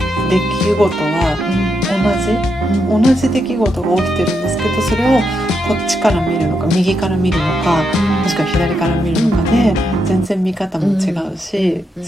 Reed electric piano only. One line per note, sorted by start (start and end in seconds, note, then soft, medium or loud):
0.17 0.66 G#3 medium
0.17 0.66 C4 medium
0.17 0.66 D#4 medium
0.17 0.66 G4 medium
0.78 1.22 G#3 medium
0.78 1.22 C4 medium
0.78 1.22 D#4 medium
0.78 1.22 G4 medium
1.38 1.88 G#3 medium
1.38 1.88 C4 medium
1.38 1.88 C#4 medium
1.38 1.88 F4 medium
2.00 2.49 G#3 medium
2.00 2.49 C4 medium
2.00 2.50 C#4 medium
2.00 2.50 F4 medium
2.61 3.11 G#3 medium
2.61 3.11 C4 medium
2.61 3.11 C#4 medium
2.61 3.11 F4 loud
3.22 3.66 G#3 medium
3.22 3.67 C4 medium
3.22 3.67 C#4 medium
3.22 3.67 F4 loud
3.83 4.33 G#3 medium
3.83 4.33 C4 medium
3.83 4.33 D#4 medium
3.83 4.33 G4 loud
4.44 4.93 G#3 medium
4.44 4.93 C4 medium
4.44 4.93 D#4 medium
4.44 4.94 G4 medium
5.05 5.55 G#3 medium
5.05 5.55 C4 medium
5.05 5.55 D#4 medium
5.05 5.55 G5 medium
5.66 6.15 G#3 medium
5.66 6.15 C4 medium
5.66 6.15 D#4 medium
5.66 6.15 G4 medium
6.27 6.76 G#3 medium
6.27 6.76 C4 medium
6.27 6.76 D#4 medium
6.27 6.76 G4 medium
6.88 7.37 G#3 medium
6.88 7.37 C4 medium
6.88 7.37 D#4 medium
6.88 7.37 G4 medium
7.49 7.98 G#3 medium
7.49 7.99 C4 medium
7.49 7.99 D#4 medium
7.49 7.98 G4 medium
8.09 8.54 G#3 medium
8.09 8.54 C4 medium
8.09 8.54 D#4 medium
8.09 8.54 G5 medium
8.70 9.20 G#3 medium
8.70 9.20 C4 medium
8.70 9.20 D#4 medium
8.70 9.20 F4 medium
9.32 9.81 G#3 loud
9.32 9.82 C4 medium
9.32 9.81 D#4 medium
9.32 9.82 F4 loud
9.93 10.26 G#3 loud
9.93 10.26 C4 loud
9.93 10.26 D#4 medium
9.93 10.26 F4 loud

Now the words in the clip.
出来事はうん同じ？うん。同じ出来事が起きてるんですけどそれをこっちから見るのか右から見るのかうん。もしくは左から見るのかうんで全然見方も違うしうんうん。